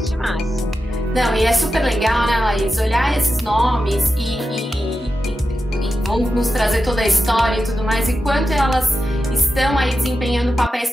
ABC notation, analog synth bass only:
X:1
M:4/4
L:1/8
Q:"Swing 16ths" 1/4=90
K:F#
V:1 name="Analog synth bass" clef=bass
=E,,,4- E,,, G,,, E,,,2 | B,,,4- B,,, z2 F,,, | F,,,4- F,,, A,,, F,,,2 | G,,,4- G,,, ^B,,,3 |]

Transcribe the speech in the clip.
Timaço. Não, e é super legal, né, Laís? Olhar esses nomes e, e, e, e vão nos trazer toda a história e tudo mais, e quanto elas estão aí desempenhando papéis